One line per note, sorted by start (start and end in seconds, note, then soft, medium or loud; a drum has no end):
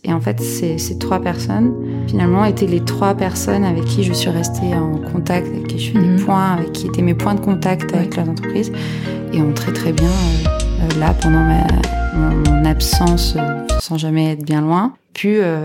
0.08 9.94 A#2 medium
0.08 0.55 A#2 medium
0.08 4.99 F3 medium
0.08 4.99 C#4 medium
0.39 0.52 A#3 medium
0.39 0.52 C#4 medium
0.39 0.52 F4 medium
0.39 0.52 A#4 medium
0.70 1.17 F2 medium
1.01 1.14 A#3 medium
1.01 1.14 C#4 medium
1.01 1.14 F4 medium
1.01 1.14 A#4 medium
1.32 1.79 A#2 medium
1.63 1.76 A#3 medium
1.63 1.76 C#4 medium
1.63 1.76 F4 medium
1.63 1.76 G#4 medium
1.94 2.40 F2 medium
2.24 2.38 A#3 medium
2.24 2.38 C#4 medium
2.24 2.38 F4 medium
2.24 2.38 A#4 medium
2.56 3.02 A#2 medium
2.86 3.00 A#3 medium
2.86 3.00 C#4 medium
2.86 3.00 F4 medium
2.86 3.00 G#4 medium
3.18 3.64 F2 medium
3.48 3.61 A#3 medium
3.48 3.62 C#4 medium
3.48 3.62 F4 medium
3.48 3.62 A#4 medium
3.79 4.26 A#2 medium
4.10 4.23 A#3 medium
4.10 4.23 C#4 medium
4.10 4.23 F4 medium
4.10 4.24 A#4 medium
4.10 4.39 D#5 medium
4.41 4.88 F2 medium
4.41 4.56 F5 medium
4.58 4.71 G5 medium
4.72 4.85 A#3 medium
4.72 4.85 C#4 medium
4.72 4.85 F4 medium
4.72 4.85 A#4 medium
4.72 5.01 G#5 medium
5.03 9.94 D#2 medium
5.03 5.50 D#3 medium
5.03 9.94 G3 medium
5.03 swell medium
5.34 5.47 A#3 medium
5.34 5.47 D#4 medium
5.34 5.47 G4 medium
5.34 5.47 A#4 medium
5.65 6.11 A#2 medium
5.95 6.09 A#3 medium
5.95 6.09 D#4 medium
5.95 6.09 G4 medium
5.95 6.09 A#4 medium
6.27 6.73 D#3 medium
6.57 6.71 A#3 medium
6.57 6.71 D#4 medium
6.57 6.71 G4 medium
6.57 6.71 A#4 medium
6.89 7.35 A#2 medium
7.19 7.32 A#3 medium
7.19 7.33 D#4 medium
7.19 7.33 G4 medium
7.19 7.33 C#5 medium
7.50 7.97 D#3 medium
7.81 7.94 A#3 medium
7.81 7.94 D#4 medium
7.81 7.94 G4 medium
7.81 7.95 A#4 medium
8.12 8.59 A#2 medium
8.43 8.56 A#3 medium
8.43 8.56 D#4 medium
8.43 8.56 G4 medium
8.43 8.57 A#4 medium
8.74 9.21 D#3 medium
9.05 9.18 A#3 medium
9.05 9.18 D#4 medium
9.05 9.18 G4 medium
9.05 9.18 C#5 medium
9.36 9.83 A#2 medium
9.67 9.80 A#3 medium
9.67 9.80 D#4 medium
9.67 9.80 G4 medium
9.67 9.80 A#4 medium
9.98 10.37 A#1 loud
9.98 10.11 C#5 loud
9.98 kick loud
9.98 closed hi-hat medium
9.98 crash medium
9.98 impact medium
10.29 10.35 F4 medium
10.29 10.36 A#4 medium
10.45 10.83 G#1 loud
10.45 10.57 A#3 medium
10.45 10.57 C#4 medium
10.45 10.57 F4 medium
10.45 10.57 C#5 medium
10.45 10.57 D#5 medium
10.45 kick loud
10.60 closed hi-hat medium
10.90 11.04 A#3 medium
10.90 11.04 C#4 medium
10.90 11.04 F4 medium
10.90 11.04 A#4 medium
10.90 11.03 F5 medium
10.90 cross-stick medium
10.90 snare loud
11.07 kick medium
11.22 11.61 A#1 loud
11.22 11.66 G5 loud
11.22 closed hi-hat medium
11.52 11.59 F4 medium
11.52 11.59 A#4 medium
11.69 12.07 A#1 medium
11.69 11.80 A#3 medium
11.69 11.80 C#4 medium
11.69 11.81 F4 medium
11.69 11.81 A#4 medium
11.69 kick medium
11.69 cross-stick loud
11.83 12.28 F5 medium
11.83 cross-stick loud
11.83 snare loud
11.83 closed hi-hat medium
12.14 12.40 G1 medium
12.14 12.21 F4 medium
12.14 12.21 C#5 medium
12.31 12.42 A#3 medium
12.31 12.42 C#4 medium
12.31 12.43 F4 medium
12.31 12.43 A#4 medium
12.45 12.85 A#1 loud
12.45 12.58 F5 loud
12.45 kick loud
12.45 closed hi-hat medium
12.76 12.83 F4 medium
12.76 12.83 A#4 medium
12.92 13.30 G#1 loud
12.92 13.04 A#3 medium
12.92 13.04 C#4 medium
12.92 13.04 F4 medium
12.92 13.04 A#4 medium
12.92 13.04 G5 medium
12.92 kick loud
13.07 closed hi-hat medium
13.38 13.51 A#3 medium
13.38 13.51 C#4 medium
13.38 13.51 F4 medium
13.38 13.51 A#4 medium
13.38 13.51 F5 medium
13.69 13.80 A#1 loud
13.69 13.80 D#5 loud
13.69 closed hi-hat medium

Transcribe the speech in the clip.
Et en fait, ces, ces trois personnes, finalement, étaient les trois personnes avec qui je suis restée en contact, avec qui je fais des mhm. points, avec qui étaient mes points de contact avec les entreprises, et ont très très bien, euh, euh, là, pendant ma, mon, absence, euh, sans jamais être bien loin, pu